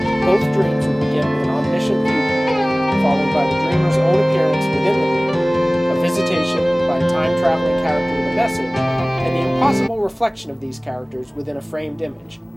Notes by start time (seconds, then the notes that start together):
Already playing: D3 A3 F4 A4
0.01 C4
0.06 A#4
0.13 A4
0.22 G4 A4
0.31 A4
0.41 D3 A4
0.62 C4
0.81 A4
1.01 F4
1.22 A3
1.44 A4
1.64 C4
1.86 A4
2.06 D#3 A4
2.29 C4
2.47 G4 A#4
2.71 G4
2.88 G3 A#4
3.11 A#4
3.31 C4
3.51 A#4
3.72 D#3 A#4 C5
3.92 C4
4.14 A#4
4.32 G4
4.53 G3 A#4
4.73 A#4
4.94 C4
5.14 A#4
5.29 D5
5.33 F3 A4 C5
5.54 C4
5.74 A4
5.95 D#4
6.16 C4 D#5
6.36 A4
6.58 C4 C5
6.79 A4
7.00 F3 A4 C5
7.23 C4
7.45 A4
7.66 D#4
7.87 C4 A4
8.09 A4
8.32 C4
8.54 A4
8.74 C3 G4
8.87 G4 A4
8.98 C4 F4
9.03 G4
9.18 F4 G4
9.42 D#4
9.61 G3 A4
9.83 G4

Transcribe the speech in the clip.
Both dreams would begin with an omniscient viewpoint, followed by the dreamer's own appearance within the dream, a visitation by a time traveling character with a message, and the impossible reflection of these characters within a framed image,